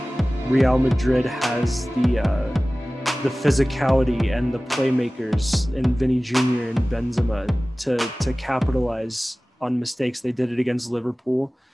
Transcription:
Already playing: string section D3 A3 C4 E4 F4
0.19 kick
0.60 kick
0.91 kick
1.42 clap
1.63 kick
2.04 kick
2.24 string section C3 G3 B3 D4, kick
2.56 kick
3.07 clap
3.48 kick
3.89 kick
4.20 kick
4.71 clap
5.33 kick
5.53 kick
5.84 kick
6.35 clap
6.77 kick
7.18 kick
7.49 kick
8.00 clap
8.20 kick
8.61 kick

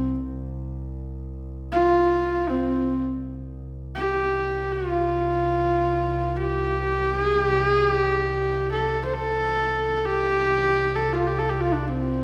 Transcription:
Already playing: double bass C2
1.72 horsehead fiddle F4
2.49 horsehead fiddle C4
3.23 double bass C2
3.95 horsehead fiddle G4
4.73 horsehead fiddle F4
6.37 horsehead fiddle G4
7.20 horsehead fiddle G#4
7.42 horsehead fiddle G4
7.66 horsehead fiddle G#4
7.89 horsehead fiddle G4
8.72 horsehead fiddle A4
9.05 horsehead fiddle C5
9.14 horsehead fiddle A4
9.97 horsehead fiddle A4
10.06 horsehead fiddle G4
10.42 double bass C2
10.96 horsehead fiddle A4
11.13 horsehead fiddle F4
11.27 horsehead fiddle G4
11.39 horsehead fiddle A4
11.49 horsehead fiddle G4
11.61 horsehead fiddle F4
11.73 horsehead fiddle D4
11.88 horsehead fiddle C4

